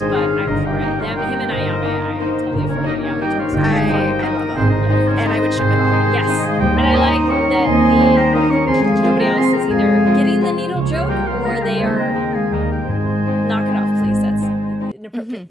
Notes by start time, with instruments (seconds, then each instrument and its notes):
Already playing: harp G#2 D#3 C4 D#4 G#4 D#5, trombone section D#3 G#3, cello section G#3, french horn section C4 D#4, clarinet G#4, viola section C5, flute D#5, oboe G#5
0.13 cello section F3, violin section C4 D#4 G#4, harp D#4, clarinet F4, viola section G#4, flute C#5, oboe F5
0.32 harp C4
0.47 double bass section G1, harp G2, trombone section D#3 A#3, cello section D#3, french horn section A#3 D#4, clarinet D#4, viola section A#4, flute A#4, oboe D#5
0.64 cello section G3, harp A#3, clarinet G4, flute D#5, oboe G5
0.81 violin section A#3 D#4, harp D#4, viola section A#4
0.99 cello section F3, clarinet F4, harp A#4, flute C#5, oboe F5
1.16 cello section G3, violin section A#3 D#4, harp D#4, clarinet G4, flute D#5, oboe G5
1.34 harp A#3
1.50 double bass section G1, harp G2, cello section D#3, clarinet D#4, flute A#4, viola section C5, oboe D#5
1.68 harp G3
1.83 violin section A#3 D#4, harp D#4, viola section A#4
2.03 harp A#4
2.18 violin section A#3 D#4, harp D#4, viola section C5
2.37 harp A#3
2.51 double bass section G1, harp G2, trombone section D#3 A#3, french horn section A#3 D#4, viola section A#4
2.68 cello section C#3, harp A#3, clarinet C#4, flute A#4, oboe C#5
2.84 cello section D#3, violin section A#3 D#4, clarinet D#4, harp D#4, viola section G4, flute A#4, oboe D#5
3.02 cello section C#3, clarinet C#4, flute A#4, harp A#4, oboe C#5
3.20 cello section G3, violin section A#3 D#4, harp D#4, clarinet G4, flute D#5, oboe G5
3.37 cello section F3, harp A#3, clarinet F4, flute C#5, oboe F5
3.53 double bass section G1, harp G2, cello section G3, clarinet G4, flute D#5, oboe G5
3.70 harp G3, cello section G#3, clarinet G#4, flute F5, oboe G#5
3.88 cello section G3, violin section A#3 D#4, harp D#4, clarinet G4, viola section C5, flute D#5, oboe G5
4.06 harp A#4
4.23 cello section D#3, violin section A#3 D#4, clarinet D#4, harp D#4, viola section A#4, flute A#4, oboe D#5
4.41 harp A#3
4.55 double bass section G#1, harp G#2, cello section C3, trombone section D#3 G#3, clarinet C4, french horn section C4 D#4, flute G#4, viola section G#4, oboe C5
4.70 cello section D#3, harp G#3, clarinet D#4, flute C5, oboe D#5
4.90 violin section G#3 D#4, harp D#4, viola section C5
5.08 cello section C#3, clarinet C#4, flute A#4, harp C5, oboe C#5
5.24 cello section D#3, violin section G#3 D#4, clarinet D#4, harp D#4, flute C5, viola section C5, oboe D#5
5.43 harp G#3
5.58 double bass section G#1, harp G#2, cello section C3, clarinet C4, flute G#4, oboe C5
5.75 harp D#3
5.91 violin section G#3 D#4, harp D#4, viola section G#4
6.10 harp C5
6.28 violin section G#3 D#4, harp D#4, viola section D#5
6.44 harp G#3, cello section G#3, clarinet G#4, flute F5, oboe G#5
6.60 double bass section D#2, harp D#3, timpani D#3, trombone section D#3 G3, cello section G3, french horn section C#4 D#4, clarinet G4, viola section C5, flute D#5, oboe G5
6.77 cello section A#3, harp C#4, clarinet A#4, flute G5, oboe A#5
6.94 violin section A#3 C#4 G4, cello section D#4, clarinet D#5, flute A#5, oboe D#6
7.14 harp G4
7.30 violin section A#3 C#4 G4, cello section C#4, harp A#4, viola section A#4, clarinet C#5, flute A#5, oboe C#6
7.49 harp C#4
7.63 double bass section D#2, harp D#3, cello section C4, clarinet C5, viola section D#5, flute G#5, oboe C6
7.82 harp G3
7.99 violin section A#3 C#4 G4, harp A#4, viola section C5
8.17 cello section A#3, harp G4, clarinet A#4, flute G5, oboe A#5
8.34 violin section A#3 C#4 G4, cello section D#4, viola section A#4, harp A#4, clarinet D#5, flute A#5, oboe D#6
8.51 cello section C#4, harp C#4, clarinet C#5, flute A#5, oboe C#6
8.65 double bass section F2, harp F3, trombone section G#3, cello section C4, french horn section C4 F4, viola section G#4, clarinet C5, flute G#5, oboe C6
8.70 trombone section C3
8.82 cello section G#3, harp C4, clarinet G#4, flute F5, oboe G#5
9.02 violin section G#3 C4 F4, harp F4, viola section C5
9.19 cello section A#3, harp G#4, clarinet A#4, flute G5, oboe A#5
9.36 violin section G#3 C4 F4, cello section C4, harp F4, viola section G#4, clarinet C5, flute G#5, oboe C6
9.53 cello section A#3, harp C4, clarinet A#4, flute G5, oboe A#5
9.70 double bass section F2, harp F3, cello section G#3, clarinet G#4, flute F5, oboe G#5
9.89 harp G#3
10.05 violin section G#3 C4 F4, harp F4
10.26 harp G#4
10.42 violin section G#3 C4 F4, harp F4, viola section C5
10.60 harp C4
10.75 double bass section C#2, trombone section C#3 G#3, harp C#3, french horn section A#3 F4, viola section C#5
10.92 cello section F3, harp A#3, clarinet F4, flute C#5, oboe F5
11.09 cello section G3, violin section G#3 A#3 F4, harp F4, clarinet G4, viola section A#4, flute D#5, oboe G5
11.27 cello section F3, clarinet F4, harp G#4, flute C#5, oboe F5
11.45 violin section G#3 A#3 F4, cello section A#3, harp F4, clarinet A#4, flute F5, oboe A#5
11.62 cello section G3, harp A#3, clarinet G4, flute D#5, oboe G5
11.79 double bass section D#2, trombone section D#3, harp D#3, cello section G#3, french horn section C4 D#4, clarinet G#4, viola section C5, flute D#5, oboe G#5
11.95 cello section A#3, harp C4, clarinet A#4, flute G5, oboe A#5
12.14 violin section G#3 C4 D#4, harp D#4, viola section G#4
12.32 cello section G#3, clarinet G#4, harp G#4, flute F5, oboe G#5
12.52 double bass section D#2, cello section D#3, harp D#3, violin section G3 A#3 D#4, trombone section G3, french horn section A#3, clarinet D#4, flute A#4, viola section A#4, oboe D#5
12.70 cello section G3, harp A#3 D#4, clarinet G4, flute D#5, oboe G5
12.88 double bass section G#1, harp G#2, timpani G#2, trombone section D#3 G#3, cello section G#3, french horn section C4 D#4, clarinet G#4, viola section C5, flute D#5, oboe G#5
13.08 harp G#3
13.27 violin section G#3 C4 D#4, harp C4
13.48 harp D#4
13.67 violin section G#3 C4 D#4, harp C4
13.87 harp G#3
14.04 double bass section G#1, harp G#2
14.24 harp D#3
14.41 violin section G#3 C4 D#4, harp C4
14.62 harp D#4
14.81 violin section G#3 C4 D#4, harp C4